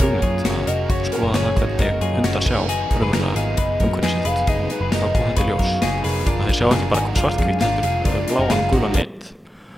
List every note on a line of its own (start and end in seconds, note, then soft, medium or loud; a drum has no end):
0.00 0.18 F#1 loud
0.00 0.43 F#3 soft
0.00 0.44 A#3 soft
0.00 0.45 C#4 medium
0.00 0.22 F#4 loud
0.00 0.23 F#4 medium
0.00 0.22 G#4 loud
0.00 0.46 G#4 medium
0.00 0.22 A#4 medium
0.00 0.45 A#4 loud
0.00 0.23 C#5 medium
0.00 0.69 C#5 loud
0.00 kick loud
0.00 closed hi-hat loud
0.22 0.41 F#2 medium
0.22 0.45 F4 medium
0.22 0.39 F#4 medium
0.22 0.40 G#4 medium
0.22 0.45 G#4 medium
0.22 0.40 C#5 medium
0.22 kick medium
0.22 closed hi-hat medium
0.43 0.63 F#1 medium
0.43 0.67 F#3 medium
0.43 0.66 A#3 medium
0.43 0.66 C#4 medium
0.43 0.68 C#4 medium
0.43 0.61 F#4 medium
0.43 0.67 F#4 medium
0.43 0.62 G#4 medium
0.43 0.65 G#4 medium
0.43 0.62 A#4 loud
0.43 snare loud
0.43 closed hi-hat medium
0.66 0.86 F1 medium
0.66 0.88 F#3 soft
0.66 0.89 A#3 soft
0.66 0.89 C#4 medium
0.66 0.84 F#4 medium
0.66 0.88 F#4 medium
0.66 0.89 G#4 soft
0.66 0.84 G#4 medium
0.66 0.90 A#4 medium
0.66 0.85 A#4 medium
0.66 0.91 D#5 medium
0.66 closed hi-hat medium
0.89 1.08 F#1 loud
0.89 1.11 F#2 medium
0.89 1.12 C#3 medium
0.89 1.12 F#3 medium
0.89 1.12 A#3 medium
0.89 1.12 C#4 medium
0.89 1.22 C#4 medium
0.89 1.06 F#4 medium
0.89 1.21 F#4 loud
0.89 1.07 G#4 medium
0.89 1.11 G#4 medium
0.89 1.12 C#5 loud
0.89 1.07 C#5 loud
0.89 kick loud
0.89 closed hi-hat medium
1.11 1.32 F#3 soft
1.11 1.33 A#3 soft
1.11 1.34 C#4 medium
1.11 1.29 F#4 medium
1.11 1.34 G#4 medium
1.11 1.29 G#4 medium
1.11 1.23 A#4 loud
1.11 1.30 A#4 medium
1.11 snare soft
1.11 closed hi-hat medium
1.23 1.32 F#1 loud
1.23 1.35 F#4 medium
1.23 1.34 A#4 medium
1.33 1.53 F#1 loud
1.33 1.56 F#3 medium
1.33 1.56 A#3 medium
1.33 1.57 C#4 medium
1.33 1.56 C#4 medium
1.33 1.51 F#4 medium
1.33 1.52 G#4 medium
1.33 1.57 G#4 medium
1.33 1.55 G#4 medium
1.33 1.82 C#5 loud
1.33 1.52 C#5 medium
1.33 snare loud
1.33 closed hi-hat medium
1.56 1.75 G#1 medium
1.56 2.22 F#3 soft
1.56 2.23 A#3 soft
1.56 2.24 C#4 medium
1.56 1.80 D#4 medium
1.56 1.74 F#4 medium
1.56 1.79 F#4 medium
1.56 2.25 G#4 medium
1.56 1.74 G#4 medium
1.56 1.75 C#5 medium
1.56 kick loud
1.56 closed hi-hat medium
1.79 1.98 F#1 loud
1.79 1.96 F#4 medium
1.79 2.02 F#4 medium
1.79 1.96 G#4 medium
1.79 2.01 A#4 medium
1.79 1.97 A#4 loud
1.79 2.47 D#5 medium
1.79 kick loud
1.79 closed hi-hat loud
2.00 2.20 F#2 medium
2.00 2.24 F4 medium
2.00 2.18 F#4 medium
2.00 2.19 G#4 medium
2.00 2.24 G#4 medium
2.00 2.19 C#5 medium
2.00 closed hi-hat medium
2.23 2.42 F#1 loud
2.23 2.46 F#3 medium
2.23 2.47 A#3 medium
2.23 2.47 C#4 medium
2.23 2.46 C#4 medium
2.23 2.41 F#4 medium
2.23 2.46 F#4 medium
2.23 2.41 G#4 medium
2.23 2.44 G#4 medium
2.23 2.42 C#5 medium
2.23 snare loud
2.23 closed hi-hat medium
2.45 2.83 F#1 medium
2.45 2.68 F#3 soft
2.45 2.69 B3 medium
2.45 2.82 D#4 medium
2.45 2.69 D#4 medium
2.45 2.68 D#4 medium
2.45 2.68 G#4 medium
2.45 2.82 G#4 medium
2.45 2.68 A#4 medium
2.45 2.82 B4 loud
2.45 kick loud
2.45 crash medium
2.69 2.91 F#2 medium
2.69 2.91 D#3 medium
2.69 2.91 F#3 medium
2.69 2.92 B3 medium
2.69 3.01 D#4 medium
2.69 2.91 D#4 medium
2.69 3.00 G#4 loud
2.69 2.90 G#4 medium
2.69 closed hi-hat loud
2.90 3.12 F#3 medium
2.90 3.13 B3 medium
2.90 3.08 D#4 medium
2.90 3.13 D#4 soft
2.90 3.13 G#4 medium
2.90 3.08 G#4 medium
2.90 3.09 A#4 medium
2.90 kick medium
2.90 closed hi-hat medium
3.02 3.11 F#1 loud
3.02 3.14 G#4 medium
3.02 3.13 B4 medium
3.12 3.32 F#1 loud
3.12 3.35 F#3 medium
3.12 3.35 B3 medium
3.12 3.30 D#4 medium
3.12 3.36 D#4 medium
3.12 3.34 D#4 medium
3.12 3.30 G#4 medium
3.12 3.34 G#4 medium
3.12 3.36 A#4 medium
3.12 3.31 B4 medium
3.12 snare loud
3.12 closed hi-hat medium
3.34 3.54 G#1 medium
3.34 4.01 F#3 soft
3.34 4.02 B3 soft
3.34 3.52 D#4 medium
3.34 4.02 D#4 medium
3.34 3.59 F4 medium
3.34 4.04 G#4 soft
3.34 3.53 G#4 medium
3.34 3.58 G#4 medium
3.34 3.53 B4 medium
3.34 4.28 D#5 loud
3.34 closed hi-hat medium
3.57 3.76 F#1 loud
3.57 3.75 D#4 loud
3.57 3.75 G#4 medium
3.57 3.81 G#4 medium
3.57 3.80 B4 medium
3.57 3.76 B4 loud
3.57 kick loud
3.57 closed hi-hat loud
3.80 3.99 F#2 medium
3.80 3.97 D#4 medium
3.80 4.03 F#4 medium
3.80 3.98 G#4 medium
3.80 4.03 A#4 medium
3.80 3.98 B4 medium
3.80 kick medium
3.80 closed hi-hat medium
4.02 4.21 F2 loud
4.02 4.25 F#3 medium
4.02 4.25 B3 medium
4.02 4.20 D#4 medium
4.02 4.24 D#4 medium
4.02 4.26 D#4 medium
4.02 4.20 G#4 medium
4.02 4.25 G#4 medium
4.02 4.23 G#4 medium
4.02 4.21 B4 medium
4.02 snare loud
4.02 closed hi-hat medium
4.24 4.43 F1 medium
4.24 4.47 F#3 soft
4.24 4.47 B3 soft
4.24 4.42 D#4 medium
4.24 4.47 D#4 soft
4.24 4.47 G#4 medium
4.24 4.42 G#4 medium
4.24 4.46 G#4 medium
4.24 4.48 B4 medium
4.24 4.43 B4 medium
4.24 4.50 F5 loud
4.24 closed hi-hat medium
4.47 4.66 F#1 medium
4.47 4.70 F#2 medium
4.47 4.70 D#3 medium
4.47 4.70 F#3 medium
4.47 4.70 B3 medium
4.47 4.65 D#4 loud
4.47 4.69 D#4 medium
4.47 4.80 D#4 medium
4.47 4.79 G#4 loud
4.47 4.65 G#4 loud
4.47 4.68 G#4 medium
4.47 4.65 B4 loud
4.47 4.70 D#5 loud
4.47 kick loud
4.47 closed hi-hat loud
4.69 4.90 F#3 soft
4.69 4.91 B3 soft
4.69 4.87 D#4 medium
4.69 4.92 D#4 soft
4.69 4.92 G#4 soft
4.69 4.87 G#4 medium
4.69 4.91 B4 loud
4.69 4.88 B4 medium
4.69 closed hi-hat medium
4.81 4.90 F#1 loud
4.81 4.93 G#4 medium
4.81 4.91 B4 medium
4.92 5.11 F#1 loud
4.92 5.14 F#3 medium
4.92 5.15 B3 medium
4.92 5.09 D#4 medium
4.92 5.15 D#4 medium
4.92 5.14 D#4 medium
4.92 5.10 G#4 medium
4.92 5.13 G#4 medium
4.92 5.14 A#4 medium
4.92 5.10 B4 medium
4.92 5.35 D#5 loud
4.92 snare loud
4.92 closed hi-hat medium
5.14 5.33 G#1 medium
5.14 5.80 F#3 soft
5.14 5.81 B3 soft
5.14 5.32 D#4 medium
5.14 5.82 D#4 soft
5.14 5.37 F4 medium
5.14 5.84 G#4 medium
5.14 5.36 G#4 medium
5.14 5.32 G#4 medium
5.14 5.33 B4 medium
5.14 kick loud
5.14 closed hi-hat medium
5.37 5.56 F#1 loud
5.37 5.54 D#4 loud
5.37 5.54 G#4 medium
5.37 5.60 G#4 medium
5.37 5.59 B4 medium
5.37 5.55 C#5 loud
5.37 6.01 F5 loud
5.37 kick loud
5.37 closed hi-hat loud
5.58 5.78 F#2 medium
5.58 5.76 D#4 medium
5.58 5.81 F#4 medium
5.58 5.77 G#4 medium
5.58 5.82 A#4 medium
5.58 5.77 B4 medium
5.58 kick medium
5.58 closed hi-hat medium
5.81 6.00 F#1 loud
5.81 6.04 F#3 medium
5.81 6.05 B3 medium
5.81 5.99 D#4 medium
5.81 6.05 D#4 medium
5.81 6.04 D#4 medium
5.81 6.03 G#4 medium
5.81 5.99 G#4 medium
5.81 6.03 G#4 medium
5.81 5.99 B4 medium
5.81 snare loud
5.81 closed hi-hat medium
6.03 6.23 F1 medium
6.03 6.26 F#3 soft
6.03 6.27 B3 medium
6.03 6.21 D#4 medium
6.03 6.27 D#4 medium
6.03 6.26 G#4 medium
6.03 6.21 G#4 medium
6.03 6.26 G#4 medium
6.03 6.22 A#4 loud
6.03 6.26 B4 medium
6.03 open hi-hat medium
6.26 6.45 F#1 medium
6.26 6.49 F#2 medium
6.26 6.49 F3 medium
6.26 6.49 G#3 medium
6.26 6.44 D4 loud
6.26 6.58 D4 medium
6.26 6.49 D4 medium
6.26 6.58 F4 medium
6.26 6.48 F4 medium
6.26 6.44 G#4 loud
6.26 6.44 A#4 loud
6.26 6.47 A#4 medium
6.26 kick loud
6.26 closed hi-hat loud
6.48 6.70 G#3 soft
6.48 6.66 D4 medium
6.48 6.71 D4 medium
6.48 6.71 F4 medium
6.48 6.66 G#4 medium
6.48 6.71 A#4 medium
6.48 6.66 A#4 medium
6.48 kick medium
6.48 closed hi-hat medium
6.60 6.69 F#1 medium
6.60 6.71 F#4 medium
6.60 6.71 A#4 medium
6.70 6.90 F#1 medium
6.70 6.94 G#3 medium
6.70 6.88 D4 medium
6.70 6.94 D4 medium
6.70 6.94 F4 medium
6.70 6.88 G#4 medium
6.70 6.94 G#4 medium
6.70 6.89 A#4 loud
6.70 6.93 A#4 medium
6.70 snare loud
6.70 closed hi-hat medium
6.93 7.12 G#1 medium
6.93 7.60 G#3 soft
6.93 7.11 D4 medium
6.93 7.60 D4 soft
6.93 7.17 D#4 medium
6.93 7.62 F4 soft
6.93 7.16 F#4 medium
6.93 7.11 G#4 medium
6.93 7.61 A#4 medium
6.93 7.11 A#4 medium
6.93 7.04 G#5 loud
6.93 closed hi-hat medium
7.15 7.40 F#1 loud
7.15 7.33 D4 loud
7.15 7.38 F4 medium
7.15 7.33 G#4 loud
7.15 7.39 A#4 medium
7.15 7.34 A#4 loud
7.15 7.58 F5 loud
7.15 kick loud
7.15 closed hi-hat loud
7.38 7.57 F#2 medium
7.38 7.55 D4 medium
7.38 7.60 F4 medium
7.38 7.56 G#4 medium
7.38 7.61 G#4 medium
7.38 7.56 A#4 medium
7.38 kick medium
7.38 closed hi-hat medium
7.60 7.79 G#1 medium
7.60 7.83 G#3 medium
7.60 7.78 D4 medium
7.60 7.83 D4 medium
7.60 7.84 D4 medium
7.60 7.83 F4 medium
7.60 7.78 G#4 medium
7.60 7.78 A#4 medium
7.60 7.82 A#4 medium
7.60 8.02 F5 loud
7.60 snare loud
7.60 closed hi-hat medium
7.82 8.02 F1 medium
7.82 8.04 G#3 soft
7.82 8.00 D4 medium
7.82 8.05 D4 soft
7.82 8.05 F4 medium
7.82 8.00 G#4 medium
7.82 8.06 G#4 medium
7.82 8.05 A#4 soft
7.82 8.01 A#4 medium
7.82 closed hi-hat medium
8.04 8.24 F#1 loud
8.04 8.27 F#2 medium
8.04 8.28 F3 medium
8.04 8.28 G#3 medium
8.04 8.22 D4 loud
8.04 8.28 D4 medium
8.04 8.38 D4 medium
8.04 8.37 F4 loud
8.04 8.27 F4 medium
8.04 8.23 G#4 loud
8.04 8.23 A#4 loud
8.04 8.26 A#4 medium
8.04 8.30 D5 loud
8.04 kick loud
8.04 closed hi-hat loud
8.27 8.48 G#3 soft
8.27 8.44 D4 medium
8.27 8.49 D4 soft
8.27 8.50 F4 soft
8.27 8.45 G#4 medium
8.27 8.50 A#4 medium
8.27 8.45 A#4 medium
8.27 8.53 D#5 medium
8.27 snare soft
8.27 closed hi-hat medium
8.39 8.48 F#1 medium
8.39 8.50 F#4 medium
8.39 8.51 A#4 medium
8.49 8.68 F#1 loud
8.49 8.72 G#3 medium
8.49 8.67 D4 medium
8.49 8.73 D4 medium
8.49 8.72 F4 medium
8.49 8.73 F4 medium
8.49 8.67 G#4 medium
8.49 8.73 G#4 medium
8.49 8.68 A#4 medium
8.49 8.71 A#4 medium
8.49 8.75 F5 medium
8.49 snare loud
8.49 closed hi-hat medium
8.71 8.91 G#1 medium
8.71 9.02 G#3 soft
8.71 8.89 D4 medium
8.71 9.02 D4 soft
8.71 8.96 D#4 medium
8.71 9.02 F4 soft
8.71 8.95 F#4 medium
8.71 8.90 G#4 medium
8.71 9.02 A#4 medium
8.71 8.90 A#4 medium
8.71 8.95 F#5 medium
8.71 kick medium
8.71 closed hi-hat medium
8.94 9.02 F#1 loud
8.94 9.02 D4 loud
8.94 9.02 F4 medium
8.94 9.02 G#4 medium
8.94 9.02 A#4 medium
8.94 9.02 A#4 loud
8.94 9.02 D5 medium
8.94 kick loud
8.94 closed hi-hat loud